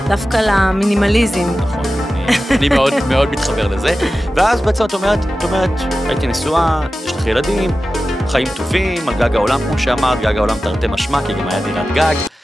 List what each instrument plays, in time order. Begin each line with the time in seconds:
0.06 analog synth bass C2, analog synth pad E3 A#3 D4 A4, synth arpeggio sound G3, kick
0.20 synth arpeggio sound A3
0.32 synth arpeggio sound A#3, open hi-hat
0.45 analog synth bass G1, analog synth pad E3 A#3 D4 A4, synth arpeggio sound C4, cowbell
0.57 synth arpeggio sound G3, kick
0.71 synth arpeggio sound A3
0.82 analog synth pad E3 A#3 D4 A4, synth arpeggio sound A#3, open hi-hat
0.96 analog synth bass C2, synth arpeggio sound C4
1.08 synth arpeggio sound G3, kick
1.22 analog synth pad E3 A#3 D4 A4, synth arpeggio sound A3
1.33 analog synth bass C2, synth arpeggio sound A#3, open hi-hat
1.48 synth arpeggio sound C4
1.58 analog synth pad E3 A#3 D4 A4, synth arpeggio sound G3, kick
1.73 analog synth bass C2, synth arpeggio sound A3
1.84 synth arpeggio sound A#3, open hi-hat, cowbell
1.99 synth arpeggio sound C4
2.09 analog synth bass C2, analog synth pad E3 A#3 D4 A4, synth arpeggio sound G3, kick
2.24 synth arpeggio sound A3
2.35 synth arpeggio sound A#3, open hi-hat
2.49 analog synth bass G1, analog synth pad E3 A#3 D4 A4, synth arpeggio sound C4, cowbell
2.61 synth arpeggio sound G3, kick
2.75 synth arpeggio sound A3
2.86 analog synth pad E3 A#3 D4 A4, synth arpeggio sound A#3, open hi-hat
3.00 analog synth bass C2, synth arpeggio sound C4, open hi-hat
3.11 synth arpeggio sound G3, kick
3.25 analog synth pad E3 A#3 D4 A4, synth arpeggio sound A3
3.37 analog synth bass G1, synth arpeggio sound D4, open hi-hat
3.51 synth arpeggio sound A3, cowbell
3.62 synth arpeggio sound C4, kick
3.76 analog synth bass C2, analog synth pad E3 A#3 D4 A#4, synth arpeggio sound A#3
3.88 synth arpeggio sound G4, open hi-hat, cowbell
4.02 synth arpeggio sound D4, cowbell
4.13 analog synth bass F1, analog synth pad F3 C4 D#4 A4, synth arpeggio sound A3, kick
4.27 synth arpeggio sound C4
4.38 synth arpeggio sound D#4, open hi-hat
4.52 analog synth bass C2, analog synth pad F3 C4 D#4 A4, synth arpeggio sound F4, cowbell
4.64 synth arpeggio sound A3, kick
4.78 synth arpeggio sound C4
4.89 analog synth pad F3 C4 D#4 A4, synth arpeggio sound D#4, open hi-hat
5.04 analog synth bass F1, synth arpeggio sound F4
5.15 synth arpeggio sound A3, kick
5.29 analog synth pad F3 C4 D#4 A4, synth arpeggio sound C4
5.40 analog synth bass F1, synth arpeggio sound D#4, open hi-hat
5.55 synth arpeggio sound F4
5.65 analog synth pad F3 C4 D#4 A4, synth arpeggio sound A3, kick
5.80 analog synth bass F1, synth arpeggio sound C4
5.91 synth arpeggio sound D#4, open hi-hat, cowbell
6.05 synth arpeggio sound F4
6.16 analog synth bass F1, analog synth pad F3 C4 D#4 A4, synth arpeggio sound A3, kick
6.31 synth arpeggio sound C4
6.42 synth arpeggio sound D#4, open hi-hat
6.56 analog synth bass C2, analog synth pad F3 C4 D#4 A4, synth arpeggio sound F4, cowbell
6.67 synth arpeggio sound A3, kick
6.82 synth arpeggio sound C4
6.92 analog synth pad F3 C4 D#4 A4, synth arpeggio sound D#4, open hi-hat
7.07 analog synth bass F1, synth arpeggio sound F4, open hi-hat
7.18 synth arpeggio sound A3, kick
7.32 analog synth pad F3 C4 D#4 A4, synth arpeggio sound C4
7.44 analog synth bass F1, synth arpeggio sound D#4, open hi-hat
7.57 synth arpeggio sound F4, cowbell
7.68 analog synth pad F3 C4 D#4 A4, synth arpeggio sound A3, kick
7.83 analog synth bass F1, synth arpeggio sound C4
7.94 synth arpeggio sound D#4, open hi-hat, cowbell
8.09 synth arpeggio sound F4, cowbell
8.19 analog synth bass G#1, analog synth pad F#3 A#3 C#4 G#4, synth arpeggio sound G#3, kick
8.34 synth arpeggio sound A#3
8.45 synth arpeggio sound C#4, open hi-hat
8.59 analog synth bass D#2, analog synth pad F#3 A#3 C#4 G#4, synth arpeggio sound D#4, cowbell
8.71 synth arpeggio sound G#3, kick
8.85 synth arpeggio sound A#3
8.96 analog synth pad F#3 A#3 C#4 G#4, synth arpeggio sound C#4, open hi-hat
9.10 analog synth bass G#1, synth arpeggio sound D#4
9.22 synth arpeggio sound G#3, kick
9.36 analog synth pad F#3 A#3 C#4 G#4, synth arpeggio sound A#3
9.47 analog synth bass G#1, synth arpeggio sound C#4, open hi-hat
9.61 synth arpeggio sound D#4
9.72 analog synth pad F#3 A#3 C#4 G#4, synth arpeggio sound G#3, kick
9.87 analog synth bass G#1, synth arpeggio sound A#3
9.98 synth arpeggio sound C#4, open hi-hat, cowbell
10.12 synth arpeggio sound D#4
10.23 analog synth bass G#1, analog synth pad F#3 A#3 C#4 G#4, synth arpeggio sound G#3, kick
10.37 synth arpeggio sound A#3
10.49 synth arpeggio sound C#4, open hi-hat
10.62 analog synth bass D#2, analog synth pad F#3 A#3 C#4 G#4, synth arpeggio sound D#4, cowbell
10.74 synth arpeggio sound G#3, kick
10.88 synth arpeggio sound A#3
10.99 analog synth pad F#3 A#3 C#4 G#4, synth arpeggio sound C#4, kick, open hi-hat
11.14 analog synth bass G#1, synth arpeggio sound D#4, open hi-hat
11.25 synth arpeggio sound G#3, reverse cymbal
11.39 analog synth pad F#3 A#3 C#4 G#4, synth arpeggio sound A#3
11.51 analog synth bass G#1, synth arpeggio sound G#3, open hi-hat
11.65 synth arpeggio sound G#3, cowbell
11.75 analog synth pad F#3 A#3 C#4 G#4, synth arpeggio sound G#3
11.90 analog synth bass D#2, synth arpeggio sound C#4
12.01 synth arpeggio sound D#4, open hi-hat, cowbell
12.15 synth arpeggio sound G#4, cowbell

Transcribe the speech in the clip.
דווקא למינימליזם. נכון, אני, אני מאוד מאוד מתחבר לזה. ואז בעצם את אומרת, את אומרת, הייתי נשואה, יש לך ילדים, חיים טובים, על גג העולם, כמו שאמרת, גג העולם תרתי משמע, כי גם היה דירת גג.